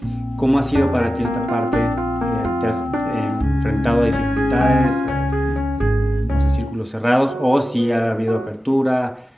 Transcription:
X:1
M:7/8
L:1/8
Q:1/4=124
K:C#phr
V:1 name="Felt piano"
z3 D ^A ^A, ^E | D ^E ^A, E2 D2 | z3 C G G, ^E | C G C G2 C2 |
z B, F2 B,2 F |]
V:2 name="Clarinet"
^B,6- B,- | ^B,6- B, | C6- C- | C6 z |
z6 z |]
V:3 name="Upright bass" clef=bass
^A,,,3 ^E,,2 A,,, z | ^A,,,3 ^E,,2 A,,, z | C,,3 G,,,2 C,, z | C,,3 G,,,2 C,, z |
z6 z |]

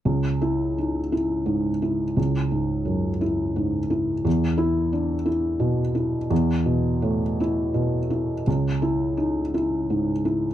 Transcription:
X:1
M:6/8
L:1/8
Q:3/8=57
K:C#m
V:1 name="Felt piano"
z E2 z3 | z6 | z E2 z3 | z6 |
z E2 z3 |]
V:2 name="Felt piano" clef=bass
C,,2 D E G,, E | C,, G,, F,, E G,, E | E,,2 =D E B,, E | E,, B,, A,, E B,, E |
C,,2 D E G,, E |]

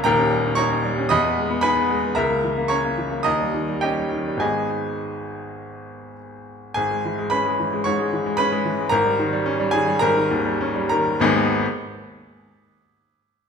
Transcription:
X:1
M:4/4
L:1/16
Q:1/4=107
K:G#m
V:1 name="Grand piano"
[A=ga]4 [cac']4 [dbd']4 [B^gb]4 | [Aea]4 [cac']4 [dad']4 [=Gd=g]4 | [Gdg]12 z4 | [Gg]4 [Bb]4 [cc']4 [Bb]4 |
[Aa]6 [Gg]2 [Aa]6 [Aa]2 | [G,,,D,,G,B,DGb]2 z12 z2 |]
V:2 name="Grand piano" clef=bass
[D,,,D,,] C =G, C D C G, C E,, B, ^G, B, D B, G, B, | C,, A, E, A, C A, E, A, D,, =G, D, G, C G, D, G, | [G,,,D,G,B,]16 | G,,, G, E, G, C G, E, G, G,, G, E, G, C G, E, G, |
G,,, =G, D, G, C G, D, G, ^G,,, D, D,, =G, C G, D, G, | z16 |]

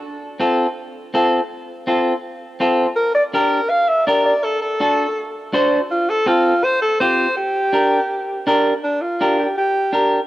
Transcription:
X:1
M:4/4
L:1/8
Q:1/4=164
K:Gm
V:1 name="Alto saxophone"
z8 | z8 | B d B2 f =e d d | A A4 z3 |
F A F2 c A c2 | G6 z2 | D F2 G G2 z2 |]
V:2 name="Clean electric guitar"
z2 [CFA] z3 [CFA] z | z2 [CFA] z3 [CFA] z | z2 [DGB] z3 [DGB] z | z2 [D^FA] z3 [DFc] z |
z2 [CFA] z3 [CFG] z | z2 [DGB] z3 [DGB] z | z2 [DGB] z3 [DGB] z |]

